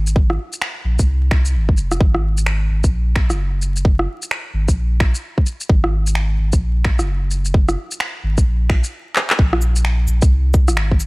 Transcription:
Already playing: sub bass G#1
0.07 shaker
0.16 kick
0.30 cross-stick
0.53 shaker
0.62 finger snap
0.85 sub bass A#1
0.99 sub bass C2, kick, shaker
1.31 finger snap, kick, cross-stick
1.45 shaker
1.54 sub bass G#1
1.69 kick
1.77 sub bass F1, shaker
1.92 cross-stick, shaker
2.00 sub bass G#1, kick
2.15 cross-stick
2.38 shaker
2.46 finger snap
2.70 sub bass G#1
2.84 sub bass A#1, kick, shaker
3.16 finger snap, kick
3.30 sub bass F#1, cross-stick, shaker
3.62 shaker
3.76 shaker
3.85 kick
3.99 cross-stick
4.22 shaker
4.31 finger snap
4.54 sub bass G#1
4.69 sub bass A#1, kick, shaker
5.00 finger snap, kick, cross-stick
5.15 shaker
5.38 kick
5.46 shaker
5.61 shaker
5.69 sub bass G#1, kick
5.84 cross-stick
6.07 shaker
6.15 finger snap
6.39 sub bass G#1
6.53 sub bass A#1, kick, shaker
6.84 finger snap, kick
6.99 sub bass F#1, cross-stick, shaker
7.31 shaker
7.45 shaker
7.54 kick
7.69 cross-stick, shaker
7.92 shaker
8.00 finger snap
8.24 sub bass G#1
8.38 sub bass A#1, kick, shaker
8.70 finger snap, kick, cross-stick
8.84 shaker
9.16 clap
9.30 clap
9.39 sub bass A#1, kick
9.53 cross-stick
9.62 cabasa
9.76 shaker
9.85 finger snap
10.08 sub bass A#1, cabasa
10.22 sub bass C2, kick, shaker
10.54 kick, cabasa
10.68 sub bass G#1, cross-stick, shaker
10.77 finger snap
10.91 kick
11.00 cabasa, shaker

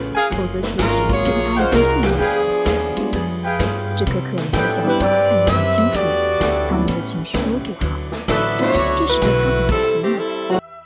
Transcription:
Already playing: upright bass A1, hollow-body jazz guitar C#3 A3 B3 F4, saxophone section B4
0.15 trumpet section G#4 A#4 F5 G#5, muted upright bass stroke
0.30 upright bass F#1, hollow-body jazz guitar F#3 A#3 F4 G#4, kick, ride
0.63 snare
0.78 upright bass G#1, hollow-body jazz guitar F#3 A#3 F4 G#4, kick, snare, hi-hat pedal, ride
0.82 saxophone section G#3 C#4 F4 A#4
1.08 grand piano F#3 G#3 A#3 C#4 F4, kick, ride
1.13 saxophone section A#3 F4 G#4 C#5
1.25 upright bass A#1, hollow-body jazz guitar F#3 A#3 F4 G#4, kick, ride
1.56 saxophone section G#3 C#4 F4 C5, trumpet section G#4 A#4 F5 F#5
1.72 upright bass C2, hollow-body jazz guitar F#3 A#3 F4 G#4, saxophone section G#3 C#4 F4 A#4, kick, snare, hi-hat pedal, ride
2.03 saxophone section F3 B3 D4 G#4, snare, ride
2.18 upright bass D2, hollow-body jazz guitar G3 B3 F4 G#4, trumpet section G#4 B4 F5 G5
2.50 muted upright bass stroke
2.65 upright bass D#2, hollow-body jazz guitar G3 B3 F4 G#4, kick, snare, hi-hat pedal, ride
2.96 grand piano G3 G#3 B3 D4 F4, muted upright bass stroke, ride
3.13 upright bass F2, hollow-body jazz guitar G3 B3 F4 G#4, kick, ride
3.43 trumpet section G#4 B4 F5 G5
3.59 upright bass G2, hollow-body jazz guitar G3 B3 F4 G#4, kick, snare, hi-hat pedal, ride
4.06 hollow-body jazz guitar C3 G3 B3 E4, upright bass C3, kick, ride
4.38 snare, ride
4.53 upright bass A2, hollow-body jazz guitar C3 G3 B3 E4, saxophone section F#3 B3 D4 A4, trumpet section B4 E5 G5, kick, snare, hi-hat pedal, ride
4.83 grand piano G3 B3 C4 D4 E4
4.88 saxophone section G3 C4 E4 B4
5.00 upright bass G2, hollow-body jazz guitar C3 G3 B3 E4, saxophone section C4 G4 B4 D5, kick, ride
5.46 upright bass F#2, hollow-body jazz guitar C3 G3 B3 E4, saxophone section C4 G4 B4 E5, kick, snare, hi-hat pedal, ride
5.78 ride
5.92 upright bass E2, hollow-body jazz guitar E3 A3 D4 G4, saxophone section B3 F#4 G4 D5, kick, ride
6.40 upright bass D2, hollow-body jazz guitar E3 A3 D4 G4, trumpet section E4 A4 D5 F#5, kick, snare, hi-hat pedal, ride
6.71 grand piano G3 A3 B3 C#4 E4
6.87 upright bass A1, hollow-body jazz guitar A2 G3 B3 C#4, kick, ride
7.18 muted upright bass stroke
7.34 upright bass C#2, hollow-body jazz guitar A2 G3 B3 C#4, kick, snare, hi-hat pedal, ride
7.65 muted upright bass stroke, ride
7.80 upright bass D2, hollow-body jazz guitar D3 F#3 B3 E4, kick, ride
8.12 snare
8.28 upright bass A1, hollow-body jazz guitar D3 F#3 B3 E4, saxophone section F#3 B3 E4 A4, trumpet section D4 F#4 B4 E5, kick, snare, hi-hat pedal, ride
8.58 grand piano F#3 A3 B3 D4 E4, saxophone section A3 D4 F#4 C#5, ride
8.74 upright bass C#2, hollow-body jazz guitar D3 F#3 B3 E4, kick, ride
9.08 saxophone section A3 E4 F#4 B4
9.22 upright bass B1, hollow-body jazz guitar D3 F#3 B3 E4, kick, snare, hi-hat pedal, ride
9.69 saxophone section G3 C4 E4 A4, kick, crash
10.03 saxophone section E3 A3 C4 G4
10.18 saxophone section G3 C4 E4 A4
10.49 trombone section A2 C3 F#3, saxophone section E3 A3 C4 F#4

